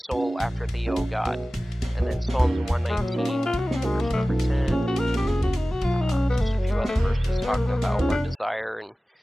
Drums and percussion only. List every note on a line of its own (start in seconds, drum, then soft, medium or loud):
0.11 kick soft
0.11 ride soft
0.40 hi-hat pedal medium
0.40 ride medium
0.68 kick soft
0.68 ride soft
0.96 hi-hat pedal soft
0.96 ride medium
1.25 kick soft
1.25 ride soft
1.54 hi-hat pedal medium
1.54 ride medium
1.72 ride soft
1.82 kick soft
1.82 snare soft
1.82 ride medium
2.00 kick soft
2.11 hi-hat pedal soft
2.28 snare medium
2.39 kick medium
2.39 crash medium
2.68 hi-hat pedal medium
2.68 ride medium
2.86 ride soft
2.97 kick soft
2.97 ride medium
3.25 hi-hat pedal medium
3.25 ride medium
3.43 ride soft
3.53 kick soft
3.53 ride medium
3.71 snare medium
3.82 hi-hat pedal soft
3.82 ride medium
4.00 ride soft
4.10 kick soft
4.10 ride medium
4.39 hi-hat pedal medium
4.39 ride medium
4.68 kick soft
4.68 ride medium
4.96 hi-hat pedal medium
4.96 ride medium
5.06 snare soft
5.14 snare soft
5.14 ride medium
5.25 kick soft
5.25 snare soft
5.42 kick soft
5.42 ride soft
5.53 hi-hat pedal medium
5.53 ride medium
5.81 kick soft
5.81 ride soft
6.09 hi-hat pedal medium
6.09 ride medium
6.37 kick soft
6.37 ride medium
6.66 hi-hat pedal soft
6.85 snare medium
6.95 kick medium
6.95 crash medium
7.24 hi-hat pedal medium
7.24 ride medium
7.42 snare soft
7.42 ride soft
7.53 kick soft
7.53 ride medium
7.82 snare soft
7.82 hi-hat pedal medium
7.82 ride medium
7.99 kick soft
7.99 ride soft
8.10 kick soft
8.10 ride medium